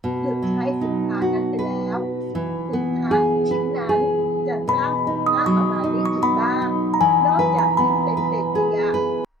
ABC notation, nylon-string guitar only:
X:1
M:3/4
L:1/8
Q:1/4=78
K:B
V:1 name="Nylon-string guitar"
B,, F, D F B2 | E, B, G B G2 | B,, D F, D B, D | E, B B, B G B |]